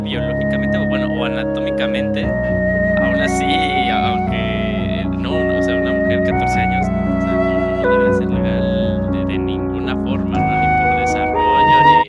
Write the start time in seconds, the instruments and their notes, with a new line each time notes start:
Already playing: grand piano C#2 G#2 G#3 D#4 A#4
0.12 grand piano C#2, flute D#5
0.39 grand piano G#3
0.64 grand piano G#2
0.91 grand piano D#4
1.17 grand piano A#4, flute C#5
1.43 grand piano D#4
1.69 grand piano G#3
1.96 grand piano G#2
2.23 grand piano B1, flute D#5
2.49 grand piano F#2
2.74 grand piano G#3
3.00 grand piano C#4
3.26 grand piano F#4, flute F#5
3.51 grand piano C#4
3.76 grand piano G#3
4.01 grand piano F#2
4.27 grand piano B1, flute E5
4.53 grand piano G#3
4.79 grand piano F#2
5.04 grand piano C#4
5.29 grand piano F#4, flute D#5
5.56 grand piano C#4
5.80 grand piano G#3
6.06 grand piano F#2
6.30 grand piano B1, flute F#5
6.55 grand piano F#2
6.81 grand piano G#3, flute E5
7.06 grand piano C#4
7.31 grand piano F#4
7.57 grand piano C#4
7.82 grand piano G#3, flute B4
8.07 grand piano F#2
8.32 grand piano B1, flute C#5
8.58 grand piano G#3
8.82 grand piano F#2
9.08 grand piano C#4
9.33 grand piano F#4
9.59 grand piano C#4
9.84 grand piano G#3
10.08 grand piano F#2
10.34 grand piano G#1, flute F#5
10.59 grand piano D#2
10.84 grand piano B3
11.08 grand piano D#4
11.34 grand piano G#4, flute A#5
11.59 grand piano D#4
11.84 grand piano B3